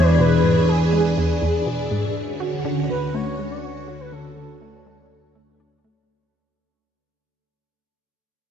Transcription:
0.00 0.15 E2 medium
0.00 2.13 E2 medium
0.00 2.12 E3 medium
0.00 2.12 D4 medium
0.00 2.12 G#4 medium
0.00 0.16 C#5 loud
0.19 0.40 B2 medium
0.19 0.70 B4 loud
0.44 0.58 G#2 medium
0.69 1.67 G#4 medium
0.93 1.07 G#3 medium
1.17 1.31 E2 loud
1.42 1.63 E2 medium
1.66 1.87 B2 medium
1.91 2.05 G#2 medium
2.16 6.07 D2 medium
2.16 6.05 D3 medium
2.16 6.05 C#4 medium
2.16 6.05 F#4 medium
2.40 2.54 F#4 medium
2.65 2.79 D3 loud
2.89 3.10 D3 medium
2.89 3.16 B4 loud
3.14 3.35 A3 medium
3.14 3.53 C#5 loud
3.39 3.53 G#3 medium
3.51 3.65 D5 loud
3.63 4.00 C#5 loud
3.88 4.02 F#4 medium
4.00 4.14 B4 medium
4.12 4.26 D3 loud
4.12 5.60 A4 loud
4.37 4.58 D3 medium
4.62 4.83 A3 medium
4.86 5.00 G#3 medium
5.35 5.56 A3 medium
5.60 5.74 D4 medium
5.84 6.05 A3 medium

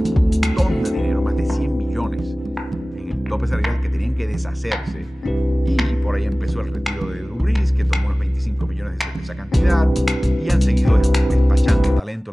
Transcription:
0.00 0.68 C4 medium
0.00 0.69 D4 medium
0.00 0.70 E4 medium
0.00 0.70 F#4 medium
0.00 0.71 A4 medium
0.05 open hi-hat soft
0.05 low conga medium
0.05 cabasa soft
0.16 0.49 D2 medium
0.16 kick loud
0.32 open hi-hat soft
0.32 cabasa medium
0.42 finger snap loud
0.42 open hi-hat medium
0.42 high conga medium
0.42 cabasa medium
0.58 0.90 D2 medium
0.58 kick medium
0.58 open hi-hat soft
0.58 high conga medium
0.58 low conga medium
0.58 cabasa soft
0.68 0.93 C4 medium
0.68 0.94 D4 medium
0.68 0.94 E4 medium
0.68 0.94 F#4 medium
0.68 0.94 A4 medium
0.85 open hi-hat soft
0.85 cabasa medium
0.94 3.08 C2 medium
0.94 5.21 C4 medium
0.94 5.22 D4 medium
0.94 5.22 E4 medium
0.94 5.23 G4 medium
0.99 5.24 B4 medium
1.38 low conga medium
1.50 finger snap medium
1.50 high conga medium
2.04 high conga medium
2.18 low conga medium
2.45 high conga medium
2.57 finger snap medium
2.72 high conga medium
2.72 low conga medium
3.11 5.23 C2 medium
3.26 finger snap soft
3.53 low conga medium
3.64 finger snap medium
4.34 low conga medium
4.72 finger snap medium
4.87 high conga medium
4.87 low conga medium
5.23 7.37 C2 medium
5.23 9.50 C4 medium
5.23 9.51 D4 medium
5.23 9.51 E4 medium
5.23 9.52 G4 medium
5.28 9.52 B4 medium
5.67 low conga medium
5.79 finger snap medium
5.79 high conga medium
6.32 high conga medium
6.48 low conga medium
6.75 high conga medium
6.86 finger snap medium
7.01 high conga medium
7.01 low conga medium
7.40 9.52 C2 medium
7.55 finger snap soft
7.82 low conga medium
7.93 finger snap medium
8.61 low conga medium
9.01 finger snap medium
9.15 high conga medium
9.15 low conga medium
9.52 9.87 C2 loud
9.52 10.84 C4 medium
9.52 10.85 D4 medium
9.52 10.85 E4 medium
9.52 10.86 G4 medium
9.52 kick loud
9.52 open hi-hat medium
9.52 cabasa soft
9.57 10.86 B4 medium
9.70 cabasa soft
9.96 10.12 C2 medium
9.96 open hi-hat soft
9.96 cabasa medium
10.08 finger snap loud
10.08 open hi-hat medium
10.08 cabasa medium
10.23 10.30 C2 medium
10.23 open hi-hat soft
10.23 cabasa soft
10.49 10.81 C2 loud
10.49 open hi-hat soft
10.49 cabasa medium
10.61 open hi-hat medium
10.61 cabasa medium
10.77 open hi-hat soft
10.77 cabasa soft
10.85 11.21 C2 medium
10.85 11.64 C4 medium
10.85 11.65 D4 medium
10.85 11.65 E4 medium
10.85 11.66 G4 medium
10.85 kick loud
10.90 11.66 B4 loud
11.04 open hi-hat soft
11.04 cabasa medium
11.14 finger snap loud
11.14 open hi-hat medium
11.14 cabasa medium
11.30 11.61 C2 medium
11.30 cabasa soft
11.57 open hi-hat soft
11.57 cabasa medium
11.66 12.00 C2 loud
11.66 12.00 C4 medium
11.66 12.00 D4 medium
11.66 12.00 E4 medium
11.66 12.00 G4 medium
11.66 kick loud
11.66 open hi-hat medium
11.66 cabasa medium
11.70 12.00 B4 loud
11.84 finger snap soft
11.84 cabasa soft

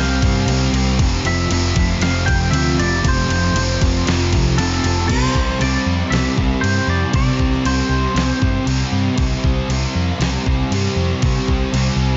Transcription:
0.00 0.20 C2 medium
0.00 0.47 C3 medium
0.00 0.25 G3 medium
0.00 0.23 C4 loud
0.00 0.69 F5 medium
0.22 0.46 G2 medium
0.22 0.50 G3 medium
0.22 0.51 C4 medium
0.22 kick medium
0.22 crash medium
0.46 0.72 C2 medium
0.46 0.98 C3 medium
0.46 0.76 G3 medium
0.46 crash medium
0.51 0.72 C4 medium
0.72 0.98 C2 medium
0.72 1.02 G3 medium
0.72 4.23 C4 medium
0.72 crash medium
0.99 1.23 F1 medium
0.99 1.49 F2 loud
0.99 1.28 C3 loud
0.99 1.24 F3 loud
0.99 kick loud
0.99 crash medium
1.24 1.49 F1 medium
1.24 1.52 F3 medium
1.24 2.02 E5 medium
1.24 crash medium
1.29 1.50 C3 medium
1.49 1.75 F1 medium
1.49 2.00 F2 medium
1.49 1.78 C3 medium
1.49 1.74 F3 medium
1.49 crash medium
1.75 1.98 F1 loud
1.75 2.02 C3 medium
1.75 2.03 F3 medium
1.75 kick medium
1.75 crash medium
1.90 snare soft
1.99 2.50 F1 loud
1.99 2.52 F2 medium
1.99 2.26 F5 loud
1.99 snare loud
1.99 crash medium
2.03 2.31 C3 loud
2.03 2.27 F3 medium
2.26 2.55 F3 medium
2.26 2.50 G5 loud
2.26 kick medium
2.26 crash medium
2.32 2.54 C3 medium
2.51 2.77 D2 medium
2.51 3.03 F2 medium
2.51 2.78 E5 medium
2.51 crash medium
2.55 2.81 C3 medium
2.55 2.77 F3 medium
2.77 3.03 F1 medium
2.77 3.06 F3 medium
2.77 3.05 D5 medium
2.77 crash medium
2.82 3.04 C3 medium
3.04 3.29 F1 medium
3.04 3.54 F2 loud
3.04 3.32 C3 loud
3.04 3.28 F3 loud
3.04 kick loud
3.04 crash medium
3.08 4.05 C5 medium
3.29 3.53 F1 medium
3.29 3.56 C3 medium
3.29 3.58 F3 medium
3.29 crash medium
3.53 3.79 F1 medium
3.53 4.05 F2 medium
3.53 3.82 C3 medium
3.53 crash medium
3.59 3.79 F3 medium
3.80 4.06 F1 loud
3.80 4.07 C3 medium
3.80 4.09 F3 medium
3.80 kick medium
3.80 crash medium
4.06 4.32 F1 medium
4.06 4.56 F2 medium
4.06 4.35 C3 loud
4.06 4.31 F3 loud
4.06 snare loud
4.06 crash medium
4.32 4.57 C2 medium
4.32 4.59 F3 medium
4.32 kick medium
4.32 crash medium
4.36 4.58 C3 medium
4.57 4.83 F1 medium
4.57 5.07 F2 medium
4.57 4.85 C3 medium
4.57 4.82 F3 medium
4.57 5.07 A4 medium
4.57 crash medium
4.83 5.08 F1 medium
4.83 5.08 C3 medium
4.83 5.07 F3 medium
4.83 crash medium
5.08 5.25 C2 medium
5.08 5.59 C3 medium
5.08 5.61 G3 loud
5.08 5.61 C5 loud
5.08 kick loud
5.08 crash loud
5.08 crash medium
5.12 5.63 C4 loud
5.35 5.50 C2 medium
5.35 kick medium
5.49 snare soft
5.60 5.76 C2 medium
5.60 6.11 C3 medium
5.60 6.13 G3 medium
5.60 6.14 C4 medium
5.60 6.10 D5 medium
5.60 crash medium
5.86 6.02 F2 loud
6.10 6.26 C2 medium
6.10 6.62 C3 medium
6.10 6.41 G3 medium
6.10 6.61 E5 medium
6.10 snare loud
6.10 crash medium
6.15 6.37 C4 medium
6.37 6.53 C2 medium
6.37 6.65 C4 medium
6.37 kick medium
6.41 6.64 G3 medium
6.61 6.78 G2 medium
6.61 7.13 C3 medium
6.61 7.15 G3 medium
6.61 6.88 C5 medium
6.61 crash medium
6.66 7.16 C4 medium
6.87 7.03 F2 medium
6.87 7.14 D5 medium
7.13 7.29 C3 medium
7.13 7.64 C3 loud
7.13 7.65 G3 medium
7.13 7.67 C4 loud
7.13 7.66 D5 loud
7.13 kick loud
7.13 crash medium
7.39 7.55 C2 medium
7.39 kick medium
7.53 snare soft
7.64 7.80 C2 medium
7.64 8.14 C3 medium
7.64 8.15 G3 medium
7.64 8.18 C4 medium
7.64 8.64 C5 medium
7.64 crash medium
7.89 8.05 C2 medium
8.14 8.30 C2 medium
8.14 8.65 C3 medium
8.14 8.42 G3 medium
8.14 8.39 C4 loud
8.14 snare loud
8.14 crash medium
8.39 8.57 G2 medium
8.39 8.67 G3 medium
8.39 8.68 C4 medium
8.39 kick medium
8.65 8.82 C2 medium
8.65 9.16 C3 medium
8.65 9.18 G3 medium
8.65 9.20 C4 medium
8.65 crash medium
8.92 9.08 G2 medium
9.17 9.34 C2 medium
9.17 9.68 C3 medium
9.17 9.70 G3 loud
9.17 9.71 C4 loud
9.17 kick loud
9.17 crash medium
9.44 9.59 C2 medium
9.44 kick medium
9.68 9.84 C2 medium
9.68 10.18 C3 medium
9.68 10.20 G3 medium
9.68 10.22 C4 medium
9.68 crash medium
9.95 10.11 F2 medium
10.19 10.35 C2 medium
10.19 10.70 C3 medium
10.19 10.46 G3 medium
10.19 10.44 C4 loud
10.19 snare loud
10.19 crash medium
10.44 10.62 C2 medium
10.44 10.72 G3 medium
10.44 10.74 C4 medium
10.44 kick medium
10.70 10.86 G2 medium
10.70 11.21 C3 medium
10.70 11.22 G3 medium
10.70 11.25 C4 medium
10.70 crash medium
10.96 11.12 F2 medium
11.22 11.71 C3 loud
11.22 11.38 C3 medium
11.22 11.73 G3 loud
11.22 11.75 C4 loud
11.22 kick loud
11.22 crash medium
11.48 11.64 C2 medium
11.48 kick medium
11.72 11.88 C2 medium
11.72 12.17 C3 medium
11.72 12.17 G3 medium
11.72 12.17 C4 medium
11.72 crash medium
11.96 12.12 C2 medium

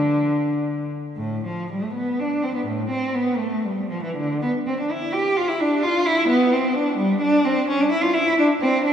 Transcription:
0.00 0.86 D3 medium
1.17 1.43 A2 medium
1.46 1.69 F3 medium
1.71 1.82 G3 medium
1.82 1.94 A3 medium
1.94 2.18 B3 medium
2.20 2.43 D4 medium
2.43 2.55 C4 medium
2.55 2.67 B3 medium
2.67 2.90 A2 medium
2.90 3.14 C4 medium
3.14 3.39 B3 medium
3.38 3.63 A3 medium
3.63 3.90 G3 medium
3.90 4.03 F3 medium
4.03 4.16 E3 medium
4.16 4.42 D3 medium
4.42 4.50 B3 medium
4.67 4.78 C4 medium
4.80 4.91 D4 medium
4.91 5.14 E4 medium
5.13 5.36 G4 medium
5.37 5.49 F4 medium
5.48 5.60 E4 medium
5.60 5.83 D4 medium
5.83 6.06 F4 medium
6.06 6.30 E4 medium
6.29 6.52 B3 medium
6.52 6.76 C4 medium
6.74 6.98 D4 medium
6.97 7.21 G3 medium
7.22 7.45 D4 medium
7.45 7.68 C4 medium
7.68 7.80 C#4 medium
7.80 7.92 D4 medium
7.91 8.03 E4 medium
8.03 8.15 F4 medium
8.14 8.38 E4 medium
8.39 8.47 D4 medium
8.61 8.85 C4 medium
8.85 8.92 D4 medium

